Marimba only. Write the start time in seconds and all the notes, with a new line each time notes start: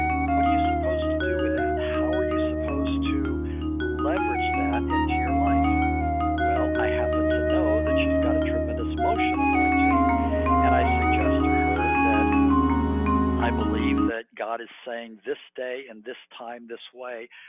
0.10 C#4
0.28 C#4
0.46 D#4
0.65 F4
1.02 D#4
1.20 F#4
1.39 D#4
1.58 F#4
1.94 D#4
2.13 F#4
2.31 D#4
2.68 C#4
2.87 C#4
3.06 D#4
3.25 F4
3.61 D#4
3.80 F#4
3.99 D#4
4.17 F4
4.54 C#4
4.73 F4
4.90 D#4
5.27 C#4
5.47 C#4
5.64 D#4
5.82 F4
6.20 D#4
6.38 F#4
6.56 D#4
6.75 F#4
7.13 D#4
7.31 F#4
7.50 D#4
7.87 C#4
8.05 C#4
8.23 D#4
8.42 F4
8.79 D#4
8.98 F#4
9.16 D#4
9.34 C#4
9.53 D#4
9.72 C#4
9.91 C4
10.09 A#3
10.46 C4
10.83 A#3
11.02 D#4
11.21 C#4
11.40 D#4
11.76 F4
11.95 C#4
12.13 D#4
12.32 C#4
12.50 C4
12.70 A#3
13.06 C4
13.42 A#3
13.61 D#4
13.80 C#4
13.98 D#4